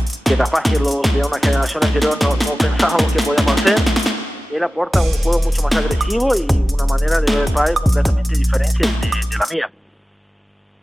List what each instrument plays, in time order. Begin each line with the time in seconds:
0.07 closed hi-hat
0.10 closed hi-hat
0.13 closed hi-hat
0.26 kick, snare, closed hi-hat
0.46 closed hi-hat
0.55 closed hi-hat
0.65 kick, snare, closed hi-hat
0.75 closed hi-hat
0.85 closed hi-hat
0.88 closed hi-hat
0.91 closed hi-hat
1.04 kick, snare, closed hi-hat
1.24 closed hi-hat
1.33 closed hi-hat
1.43 kick, snare, closed hi-hat
1.53 closed hi-hat
1.63 closed hi-hat
1.66 closed hi-hat
1.69 closed hi-hat
1.82 kick, snare, closed hi-hat
2.02 snare, closed hi-hat
2.11 closed hi-hat
2.21 kick, snare, closed hi-hat
2.31 closed hi-hat
2.40 snare, closed hi-hat
2.44 closed hi-hat
2.47 closed hi-hat
2.60 kick, snare, closed hi-hat
2.79 snare, closed hi-hat
2.89 closed hi-hat
2.99 kick, snare, closed hi-hat
3.09 closed hi-hat
3.18 snare, closed hi-hat
3.22 closed hi-hat
3.25 closed hi-hat
3.38 kick, snare, closed hi-hat
3.48 snare
3.57 snare, closed hi-hat
3.67 snare, closed hi-hat
3.77 kick, snare, closed hi-hat
3.86 snare, closed hi-hat
3.96 snare, closed hi-hat
3.99 closed hi-hat
4.03 snare, closed hi-hat
4.93 808-style bass D#1, kick, closed hi-hat, crash
5.13 closed hi-hat
5.23 closed hi-hat
5.33 closed hi-hat
5.42 closed hi-hat
5.52 closed hi-hat
5.55 closed hi-hat
5.58 closed hi-hat
5.71 snare, closed hi-hat
5.91 kick, closed hi-hat
6.01 closed hi-hat, high woodblock
6.10 closed hi-hat
6.20 closed hi-hat
6.30 closed hi-hat
6.33 closed hi-hat
6.36 closed hi-hat
6.49 808-style bass D#1, kick, closed hi-hat
6.69 closed hi-hat
6.79 closed hi-hat
6.89 closed hi-hat
6.98 closed hi-hat
7.08 closed hi-hat
7.11 closed hi-hat
7.15 closed hi-hat
7.27 snare, closed hi-hat
7.47 kick, closed hi-hat
7.57 closed hi-hat
7.66 closed hi-hat
7.76 closed hi-hat, high woodblock
7.86 808-style bass A#1, closed hi-hat
7.89 closed hi-hat
7.92 closed hi-hat
8.05 kick, closed hi-hat
8.25 closed hi-hat
8.35 closed hi-hat
8.44 closed hi-hat
8.54 closed hi-hat
8.64 closed hi-hat
8.67 closed hi-hat
8.70 closed hi-hat
8.83 snare, closed hi-hat
9.03 kick, closed hi-hat
9.12 closed hi-hat, high woodblock
9.22 closed hi-hat
9.32 closed hi-hat
9.42 closed hi-hat
9.45 closed hi-hat
9.48 closed hi-hat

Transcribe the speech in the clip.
que capaz que los de una generación anterior no, no pensábamos que podíamos hacer. Él aporta un juego mucho más agresivo y una manera de ver el padre completamente diferente de la mía.